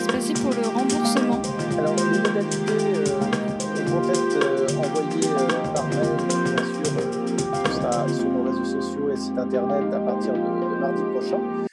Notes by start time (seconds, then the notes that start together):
Already playing: D#3 G#3 A#3 D#4 G4 C5
0.09 cross-stick, shaker
0.25 shaker
0.35 F1, cajon bass, closed hi-hat, shaker
0.51 G4, cajon slap, shaker
0.63 shaker
0.78 cajon slap, shaker
0.89 G4, closed hi-hat, shaker
1.03 G#3 A#3 D#4 F5, shaker
1.07 G4
1.16 D#4, cross-stick, shaker
1.32 C2, kick, cajon slap, shaker
1.43 F1 C5, closed hi-hat, shaker
1.59 F4, cajon bass, shaker
1.69 F1 G#3 A#3 D#4 F4, kick, shaker
1.73 G4
1.87 shaker
1.97 C5, cajon slap, closed hi-hat, shaker
2.14 shaker
2.25 cross-stick, shaker
2.40 shaker
2.52 F1, closed hi-hat, shaker
2.67 G4, cajon slap, shaker
2.79 shaker
2.94 shaker
3.06 G4, kick, closed hi-hat, shaker
3.19 G#3 A#3 D#4 F5, kick, shaker
3.23 G4
3.33 D#4, cajon bass, cross-stick, shaker
3.48 kick, shaker
3.60 C5, closed hi-hat, shaker
3.75 F4, shaker
3.85 G1 F3 A#3 C4 F4, kick, shaker
3.89 G4
4.03 shaker
4.13 C5, cajon slap, closed hi-hat, shaker
4.30 shaker
4.41 cross-stick, shaker
4.57 shaker
4.67 G1, cajon bass, closed hi-hat, shaker
4.83 G4, cajon slap, shaker
4.95 shaker
5.11 cajon slap, shaker
5.22 G4, closed hi-hat, shaker
5.35 A#3 F4 G4 F5, shaker
5.48 D#4, cross-stick, shaker
5.64 D#2, kick, cajon slap, shaker
5.76 G1 C5, closed hi-hat, shaker
5.91 F4, cajon bass, shaker
6.00 G1 A#3 F4, kick, shaker
6.05 G4
6.19 cross-stick, shaker
6.29 C5, cajon slap, closed hi-hat, shaker
6.45 cajon bass, cajon slap, shaker
6.58 cross-stick, shaker
6.73 shaker
6.84 G1, cajon bass, closed hi-hat, shaker
6.98 G4, kick, cajon slap, shaker
7.12 shaker
7.27 shaker
7.38 G4, kick, closed hi-hat, shaker
7.53 F5, kick, shaker
7.63 C2 A#3 D#4 F4 G4, cajon bass, cross-stick, shaker
7.80 kick, shaker
7.92 G1 C5, closed hi-hat, shaker
8.08 F4, shaker
8.17 F2 F3 G#3 A#3 C4 D#4 F4 G4
8.21 G4
8.46 C5
9.16 G4
9.54 G4
9.69 F5
9.81 D#4
10.08 C5
10.24 F4
10.35 F4
10.62 C5
11.31 G4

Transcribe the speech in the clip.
se passer pour le remboursement? Alors, les modalités euh, vont être euh, envoyées par mail et puis bien sûr, tout sera sur nos réseaux sociaux et sites internet à partir de, mardi prochain.